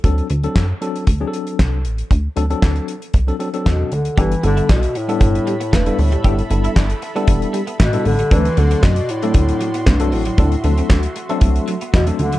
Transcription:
<<
  \new Staff \with { instrumentName = "Analog synth pad" } { \time 4/4 \key g \major \tempo 4 = 116 << { r1 | r1 | <a' b''>1~ | <a' b''>1 |
<fis' c'''>1~ | <fis' c'''>1 | } \\ { r1 | r1 | e''1~ | e''1 |
d''1 | e''1 | } >> }
  \new Staff \with { instrumentName = "Tine electric piano" } { \time 4/4 \key g \major <fis c' d' a'>8 r16 <fis c' d' a'>8 r16 <fis c' d' a'>8 r16 <fis c' d' gis' a'>4~ <fis c' d' gis' a'>16 r8 | r8 <fis c' d' a'>16 <fis c' d' a'>8. r8. <fis c' d' a'>16 <fis c' d' a'>16 <fis c' d' a'>8. r8 | <g b d' e' a'>16 r16 <g b d' e' a'>8. r8 <g b d' e' a'>8. r8. <g b d' e' a'>8 r16 | <g b d' e' a'>16 r16 <g b d' e' a'>8. r8 <g b d' e' a'>8. r8. <g b d' e' a'>8 r16 |
<fis a c' d' a'>16 r16 <fis a c' d' a'>8. r8 <fis a c' d' a'>8. r8. <fis a c' d' a'>8 r16 | <fis a c' d' a'>16 r16 <f fis a c' d' a'>8. r8 <fis a c' d' a'>8. r8. <fis a c' d' a'>8 r16 | }
  \new Staff \with { instrumentName = "Clean electric guitar" } { \time 4/4 \key g \major r1 | r1 | g'16 r8 e'16 d'16 r8 b16 r8 g16 b16 a16 r8 g16 | g'16 r8 e'16 d'16 r8 b16 r8 g16 b16 a16 r8 g16 |
d'16 r8 c'16 b16 r8 a16 r8 fis16 b16 a16 r8 fis16 | d'16 r8 c'16 b16 r8 a16 r8 fis16 b16 a16 r8 fis16 | }
  \new Staff \with { instrumentName = "Bass clarinet" } { \clef bass \time 4/4 \key g \major r1 | r2. b,8 d8 | e8 d8 b,8 a,4. g,8 a,8~ | a,8 r2 r8 b,8 d8 |
e8 d8 b,8 a,4. g,8 a,8~ | a,8 r2 r8 b,8 d8 | }
  \new Staff \with { instrumentName = "Analog synth bass" } { \clef bass \time 4/4 \key g \major d,8 d,8 fis,8 r8 d,8 r8 c,8 a,,8 | d,8 d,8 d,8 r8 c,8 r8 e,8 d,8 | g,,8 g,,8 b,,8 r8 g,,8 r8 e,,8 d,8 | g,,8 g,,8 g,,8 r8 e,,8 r8 a,,8 a,,8 |
d,8 d,8 fis,8 r8 d,8 r8 c,8 a,,8 | d,8 d,8 d,8 r8 c,8 r8 e,8 d,8 | }
  \new DrumStaff \with { instrumentName = "Drums" } \drummode { \time 4/4 <hh bd>16 hh16 hh16 hh16 <hc bd sn>8 hh16 hh16 <hh bd>8 hh16 hh16 <hc bd sn>8 hh16 hh16 | <hh bd>8 hh16 hh16 <hc bd sn>16 hh16 hh16 hh16 <hh bd>16 hh16 hh16 hh16 <hc bd sn>8 hh16 hh16 | <hh bd>16 hh16 hh16 hh16 <hc bd sn>16 hh16 hh16 hh16 <hh bd>16 hh16 hh16 hh16 <hc bd sn>16 hh16 hho16 hh16 | <hh bd>16 hh16 hh16 hh16 <hc bd sn>16 hh16 hh16 hh16 <hh bd>16 hh16 hh16 hh16 <hc bd sn>16 hh16 hho16 hh16 |
<hh bd>16 hh16 hh16 hh16 <hc bd sn>16 hh16 hh16 hh16 <hh bd>16 hh16 hh16 hh16 <hc bd sn>16 hh16 hho16 hh16 | <hh bd>16 hh16 hh16 hh16 <hc bd sn>16 hh16 hh16 hh16 <hh bd>16 hh16 hh16 hh16 <hc bd sn>16 hh16 hh16 hh16 | }
>>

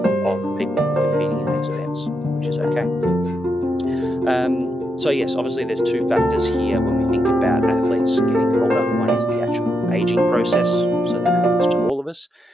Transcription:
\new Staff \with { instrumentName = "Felt piano" } { \time 4/4 \key d \minor \tempo 4 = 82 << { c''4 d''16 c''16 bes'8 c''4. bes'8 | a'2. r8 bes'8 | a'4. g'8 a'8. g'16 a'16 bes'16 c''8 | d''4. c''8 d''4 f''16 d''16 c''8 | } \\ { g,16 bes'16 d'16 bes16 d16 bes'16 d'16 bes16 d16 bes'16 d'16 bes16 d16 bes'16 d'16 bes16 | f,16 a'16 f'16 c'16 c16 a'16 f'16 c'16 c16 a'16 f'16 c'16 c16 a'16 f'16 c'16 | d,16 f'16 c'16 a,16 c'16 f'16 c'16 a,16 c'16 f'16 c'16 a,16 c'16 f'16 c'16 a,16 | bes,16 f'16 d'16 bes16 f16 f'16 d'16 bes16 f16 f'16 d'16 bes16 f16 f'16 d'16 bes16 | } >> }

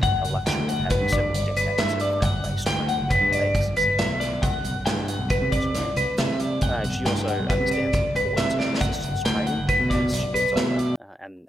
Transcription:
<<
  \new Staff \with { instrumentName = "Clean electric guitar" } { \time 5/4 \key g \major \tempo 4 = 137 fis''4 g''8 fis''8 b'8 d''4 b'8 e''8 d''8 | fis''4 g''8 fis''8 b'8 d''4 b'8 e''8 d''8 | fis''4 g''8 fis''8 b'8 d''4 b'8 e''8 d''8 | fis''4 g''8 fis''8 b'8 d''4 b'8 e''8 d''8 |
fis''4 g''8 fis''8 b'8 d''4 b'8 e''8 d''8 | }
  \new Staff \with { instrumentName = "Fingered electric bass" } { \clef bass \time 5/4 \key g \major g,,16 r16 fis,,16 r16 d,8. fis,,16 r16 g,8. g,,16 r16 g,,16 r16 g,4 | g,,16 r16 fis,,16 r16 d,8. fis,,16 r16 g,8. g,,16 r16 g,,16 r16 b,,4 | c,16 r16 b,,16 r16 g,8. b,,16 r16 c8. c,16 r16 c,16 r16 c4 | c,16 r16 b,,16 r16 g,8. b,,16 r16 c8. c,16 r16 c,16 r16 c4 |
b,,16 r16 fis,,16 r16 d,8. fis,,16 r16 b,8. b,,16 r16 b,,16 r16 b,4 | }
  \new DrumStaff \with { instrumentName = "Drums" } \drummode { \time 5/4 <hh bd>8 hh8 <hh sn>8 hh8 <hh bd sn>8 <hh bd>8 hh8 hh8 <hh sn>8 hh8 | <hh bd>8 hh8 <hh sn>8 hh8 <hh bd>8 hh8 <hh bd>8 hh8 <hh sn>8 <hh sn>8 | <hh bd>8 hh8 <hh sn>8 hh8 <hh bd>8 <hh bd>8 <hh sn>8 hh8 <hh sn>8 hh8 | <hh bd>8 hh8 <hh sn>8 hh8 <hh bd>8 hh8 <hh bd>8 hh8 \tuplet 3/2 { <hh sn>16 r16 r16 sn16 r16 sn16 } |
<hh bd>8 hh8 <hh sn>8 hh8 <hh bd>8 <hh bd sn>8 hh8 hh8 <hh sn>8 hh8 | }
>>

